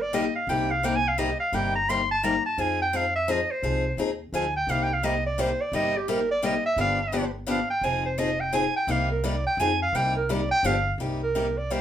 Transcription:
Already playing: G1
0.02 D5
0.13 C3 G3 A#3 D#4 G4 D#5
0.35 F5
0.47 C2 C3 G3 A#3 D#4 G4 G5
0.71 F5
0.83 C3 G3 A#3 D#4 G4 G5
0.96 G#5
1.08 F5
1.18 C3 G3 A#3 D#4 G4 D#5
1.40 F5
1.52 G1 C3 G3 A#3 D#4 G4 G5
1.76 A#5
1.89 C3 G3 A#3 D#4 G4 C6
2.11 A5
2.23 C3 G3 A#3 D#4 G4 A#5
2.46 A5
2.58 F2 F3 C4 D#4 G#4 G#5
2.82 G5
2.93 F3 C4 D#4 G#4 F5
3.16 E5
3.28 F3 C4 D#4 G#4 D#5
3.51 C5
3.63 C2 F3 C4 D#4 G#4
3.97 D#2 F3 C4 D#4 G#4
4.33 D2 F3 C4 D#4 G#4 G#5
4.56 G5
4.67 C2 C3 G3 A#3 D#4 G4 F5
4.83 G5
4.93 F5
5.03 C3 G3 A#3 D#4 G4 D#5
5.26 D5
5.38 C3 G3 A#3 D#4 G4 C5
5.61 D5
5.72 G1 C3 G3 A#3 D#4 G4 D#5
5.97 G4
6.08 C3 G3 A#3 D#4 G4 A#4
6.31 D5
6.43 C3 G3 A#3 D#4 G4 D#5
6.65 E5
6.76 G1 D3 F3 B3 D4 G4
6.81 F5
7.12 D3 F3 B3 D4 G4
7.47 D3 F3 B3 D4 G4 F5
7.70 G5
7.81 F1 F3 C4 D#4 G#4 G#5
8.06 C5
8.18 F3 C4 D#4 G#4 D#5
8.40 G5
8.53 F3 C4 D#4 G#4 G#5
8.76 G5
8.87 C2 C3 G3 A#3 D#4 G4 F5
9.11 A#4
9.24 C3 G3 A#3 D#4 G4 D5
9.47 G5
9.57 F2 F3 C4 D#4 G#4 G#5
9.82 F5
9.93 C2 C3 G3 A#3 D#4 G4 G5
10.16 A#4
10.29 C3 G3 A#3 D#4 G4 D5
10.51 G5
10.63 G1 D3 F3 B3 D4 G4 F5
10.98 C2 C3 G3 A#3 D#4 G4
11.23 A#4
11.35 C3 G3 A#3 D#4 G4
11.57 D5
11.70 C3 G3 A#3 D#4 G4 C5

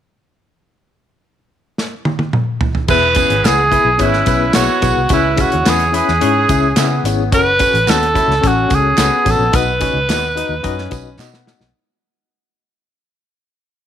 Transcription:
1.78 snare
2.05 high tom
2.19 high tom
2.33 mid tom
2.61 floor tom
2.75 floor tom
2.88 E1 E3 G#3 B3 E4 G#4 B4, kick, crash, tambourine
3.15 E3 B3 C#4 E4 G#4 C#5, kick, closed hi-hat, tambourine
3.30 G#1, closed hi-hat
3.43 C#2 B3 E4 G#4 B4, snare, clap, closed hi-hat, tambourine
3.71 B3 E4 G#4 B4, kick, closed hi-hat, tambourine
3.85 B1
3.98 G#1 G#3 B3 C#4 E4 G#4 B4 C#5, kick, closed hi-hat, tambourine
4.02 E4
4.13 snare
4.26 B1 B3 E4 G#4 B4, kick, closed hi-hat, tambourine
4.53 B1 G#3 B3 E4 F#4 G#4 C#5, snare, clap, closed hi-hat, tambourine
4.81 B1 B3 E4 G#4 B4, kick, closed hi-hat, tambourine
4.97 C2
5.09 C#2 C#3 G#3 C#4 E4 G#4 B4 C#5, kick, closed hi-hat, tambourine
5.14 E4
5.36 C#4 E4 G#4 C#5, kick, closed hi-hat, tambourine
5.41 F#4
5.51 D#2 G#3 E4 C#5, closed hi-hat
5.64 E2 G#3 B3 C#4 E4 G#4 B4 C#5, snare, clap, closed hi-hat, tambourine
5.69 G#4
5.79 closed hi-hat
5.92 B3 C#4 E4 G#4 B4 C#5, closed hi-hat, tambourine
5.97 G#4
6.08 E2, snare
6.21 G#2 E3 C#4 E4 G#4 C#5, closed hi-hat
6.49 C#2 C#4 E4 G#4 E5, kick, closed hi-hat, tambourine
6.76 C#3 B3 C#4 E4 G#4 E5, snare, clap, closed hi-hat, tambourine
7.04 G#1 C#4 E4 G#4 C#5, closed hi-hat, tambourine
7.32 F#1 C#4 F#4 A4 B4 C#5, kick, closed hi-hat, tambourine
7.59 C#4 F#4 A4 C#5, kick, closed hi-hat, tambourine
7.74 A1, closed hi-hat
7.87 D#2 B3 C#4 F#4 A4 C#5, snare, clap, closed hi-hat, tambourine
8.03 closed hi-hat
8.14 C#4 E4 F#4 A4 C#5, kick, closed hi-hat, tambourine
8.28 C#2, snare
8.41 A1 C#4 F#4 A4 C#5, kick, closed hi-hat, tambourine
8.47 F#4
8.68 C#2 C#4 F#4 A4 C#5, kick, closed hi-hat, tambourine
8.75 G#4
8.97 C#2 B3 C#4 F#4 A4 C#5, snare, clap, closed hi-hat, tambourine
9.25 A1 C#4 F#4 A4 C#5, kick, closed hi-hat, tambourine
9.30 A4
9.39 A#1
9.52 B1 B2 B3 D#4 F#4 B4 D#5, kick, closed hi-hat, tambourine
9.80 C#4 D#4 F#4 B4 D#5, kick, closed hi-hat, tambourine
9.93 C#2
10.08 D#2 B3 D#4 F#4 B4 D#5, snare, clap, closed hi-hat, tambourine
10.36 D#4 F#4 B4 D#5, closed hi-hat, tambourine
10.49 D#2
10.63 F#2 C#4 D#4 F#4 B4 D#5, kick, closed hi-hat, tambourine
10.78 snare
10.91 B1 D#4 F#4 B4 D#5, kick, closed hi-hat, tambourine
11.18 B2 B3 D#4 F#4 B4 D#5, snare, clap, tambourine
11.34 snare
11.46 D#4 F#4 B4 D#5, snare, tambourine
11.60 B1, snare

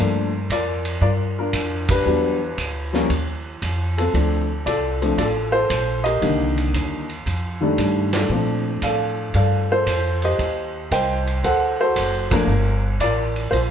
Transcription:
Already playing: G2 F3 F4 A#4
0.00 A3 A#3 D4
0.50 F2 F4 A#4 D5, kick, hi-hat pedal, ride
0.85 ride
1.01 G2 F4 A#4 D5, kick
1.39 D4 F4 A#4
1.53 F2, kick, hi-hat pedal, ride
1.89 D4 G4 B4, kick, ride
2.05 E2 F#3 G3 B3 D4
2.57 D2, kick, hi-hat pedal, ride
2.93 F3 G3 A#3 C#4, snare
3.10 D#2, kick, ride
3.62 F2, kick, hi-hat pedal, ride
3.98 C4 F4 A4, ride
4.13 D2 F3 A3 C4 D4, kick, ride
4.66 C2 F4 A4 D5, kick, hi-hat pedal, ride
5.02 F3 A3 C4 D4, ride
5.18 A1 F4 A4 D5, kick, ride
5.52 F4 A4 C5
5.70 A#1, kick, hi-hat pedal, ride
6.04 G4 A#4 D#5, ride
6.22 C2 D3 D#3 G3 A#3, kick, ride
6.58 ride
6.74 D#2, kick, hi-hat pedal, ride
7.10 ride
7.26 F2, kick, ride
7.61 D#3 G3 A3 D4
7.78 G2, kick, hi-hat pedal, ride
8.13 F4 A4 D5, snare, ride
8.29 A#2 F3 A3 C4 D4
8.82 A2 A4 D5 F5, kick, hi-hat pedal, ride
9.34 G2 A4 D5 F5, kick, ride
9.72 F4 A4 C5
9.86 F2, kick, hi-hat pedal, ride
10.22 G4 C5 D#5, ride
10.39 D#2, kick, ride
10.91 C2 C5 D#5 G5, kick, hi-hat pedal, ride
11.27 ride
11.43 D2 A4 C5 F#5, kick, ride
11.81 F#4 A4 C5
11.96 F#1, kick, hi-hat pedal, ride
12.31 F3 A3 A#3 D4 F4 A#4, kick, ride
12.47 G1
13.00 A1 F4 A#4 D5, kick, hi-hat pedal, ride
13.36 ride
13.51 A#1 F4 C5, kick, ride

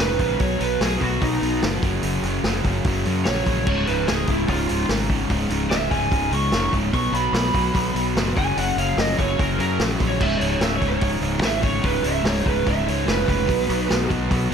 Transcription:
Already playing: C#2 G#2 C#3
0.00 F1 B4
0.18 A#1 C#2 G#2 C#3, kick, open hi-hat
0.39 B1 B2 F#3 B3 C#5, kick, open hi-hat
0.59 B1 B2 F#3 B3 B4, open hi-hat
0.80 B1 B2 F#3 B3 G#4, snare, open hi-hat
1.00 B1 B2 F#3 B3 F#4, kick, open hi-hat
1.21 B1 B2 F#3 B3 D#4, kick, open hi-hat
1.41 B1 B2 F#3 B3, open hi-hat
1.61 F#1 B2 F#3 B3, snare, open hi-hat
1.82 F#1 F#2 C#3 F#3, kick, open hi-hat
2.03 F#1 F#2 C#3 F#3, open hi-hat
2.23 F#1 F#2 C#3 F#3, open hi-hat
2.43 F#1 F#2 C#3 F#3, snare, open hi-hat
2.65 F#1 F#2 C#3 F#3, kick, open hi-hat
2.84 F#1 F#2 C#3 F#3, kick, open hi-hat
3.06 F#2 C#3 F#3, open hi-hat
3.25 A#1 F#2 C#3 F#3 C#5, snare, open hi-hat
3.47 A#1 F#2 C#3 F#3, kick, open hi-hat
3.66 C#1 C#2 G#2 C#3 C#5, kick, crash
3.87 C#1 C#2 G#2 C#3 B4, open hi-hat
4.07 C#1 C#2 G#2 C#3 G#4, snare, open hi-hat
4.27 C#1 C#2 G#2 C#3 E4, kick, open hi-hat
4.48 C#1 C#2 G#2 C#3 F4, kick, open hi-hat
4.69 C#1 C#2 G#2 C#3, open hi-hat
4.88 G#1 C#2 G#2 C#3, snare, open hi-hat
5.07 C#2 G#2 C#3, kick, open hi-hat
5.29 C#1 C#2 G#2 C#3, kick, open hi-hat
5.50 C#1 C#2 G#2 C#3, open hi-hat
5.70 C#1 C#2 G#2 C#3 E5, snare, open hi-hat
5.90 C#1 C#2 G#2 C#3 G#5, kick, open hi-hat
6.09 C#1 C#2 G#2 C#3, kick, open hi-hat
6.30 C#2 G#2 C#3, open hi-hat
6.34 C#6
6.52 F1 C#2 G#2 C#3, snare, open hi-hat
6.72 C#1 C#2 G#2 C#3, kick, open hi-hat
6.92 B1 B2 F#3 B3 C#6, kick, open hi-hat
7.11 B1 B2 F#3 B3 B5, open hi-hat
7.33 B1 B2 F#3 B3 B5, snare, open hi-hat
7.53 B1 B2 F#3 B3, kick, open hi-hat
7.73 B1 B2 F#3 B3, kick, open hi-hat
7.94 B1 B2 F#3 B3, open hi-hat
8.14 F#1 B2 F#3 B3, snare, open hi-hat
8.35 F#1 F#2 C#3 F#3 G#5, kick, open hi-hat
8.56 F#1 F#2 C#3 F#3 F#5, open hi-hat
8.76 F#1 F#2 C#3 F#3 F5, open hi-hat
8.97 F#1 F#2 C#3 F#3 D#5, snare, open hi-hat
9.18 F#1 F#2 C#3 F#3 C#5, kick, open hi-hat
9.39 F#1 F#2 C#3 F#3 A#4, kick, open hi-hat
9.59 F#2 C#3 F#3 A#4, open hi-hat
9.79 A#1 F#2 C#3 F#3, snare, open hi-hat
10.00 A#1 F#2 C#3 F#3, kick, open hi-hat
10.09 C#5
10.17 C#1 C#2 G#2 C#3 G#3 C#4 F4 C#5, kick, crash
10.23 E5
10.38 C#1 C#2 G#2 C#3 C#5, open hi-hat
10.51 C#5
10.60 C#1 C#2 G#2 C#3 E5, snare, open hi-hat
10.77 C#2 C#5
10.81 C#1 G#2 C#3, kick, open hi-hat
10.90 C#5
11.01 C#1 C#2 G#2 C#3, kick, open hi-hat
11.21 C#1 C#2 G#2 C#3, open hi-hat
11.41 C#2 G#2 C#3 E5, snare, open hi-hat
11.60 C#2 G#2 C#3 C#5, kick, open hi-hat
11.82 C#1 C#2 G#2 C#3 B4, kick, open hi-hat
12.02 C#1 C#2 G#2 C#3 E5, open hi-hat
12.23 C#1 C#2 G#2 C#3, snare, open hi-hat
12.27 C#5
12.43 C#1 C#2 G#2 C#3 B4, kick, open hi-hat
12.64 C#1 C#2 G#2 C#3, kick, open hi-hat
12.68 E5
12.84 C#2 G#2 C#3, open hi-hat
12.89 C#5
13.05 F1 C#2 G#2 C#3 B4, snare, open hi-hat
13.26 F1 C#2 G#2 C#3 B4, kick, open hi-hat
13.46 B1 B2 F#3 B3 D#4 F#4 D#5, kick, open hi-hat
13.67 B1 B2 F#3 B3, open hi-hat
13.89 B1 B2 F#3 B3, snare, open hi-hat
14.09 B1 B2 F#3 B3, kick, open hi-hat
14.29 B1 B2 F#3 B3, kick, open hi-hat
14.50 B2

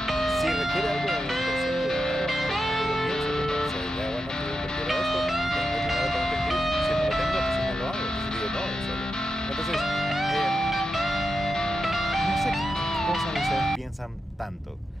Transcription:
0.09 F2 C3 D#5
0.48 F5
0.69 F2 D3
1.07 F2 D3 F5
1.29 F2 C3 C5
1.89 F2 D3
2.28 F2 D3 C5
2.49 F2 C3 A4
3.09 F2 D3
3.48 F2 D3
3.69 F2 C3
4.29 F2 D3
4.68 F2 D3
4.90 F2 C3 D#5
5.29 F5
5.51 F2 D3
5.90 F2 D3 F5
6.11 F2 C3
6.51 D#5
6.72 F2 D3
7.10 F2 D3 E5
7.32 C3 G3
7.93 C3 A3
8.31 C3 A3
8.53 C3 G3
9.13 C3 A3
9.51 C3 A3
9.73 G2 D3 F5
10.12 G5
10.34 G2 E3
10.73 G2 E3 G5
10.94 G2 D3 F5
11.54 G2 E3
11.84 E5
11.93 G2 E3 F5
12.14 G2 D3 G5
12.54 B5
12.75 G2 E3
13.02 A5
13.14 G2 E3 B5
13.36 G2 D3 G5

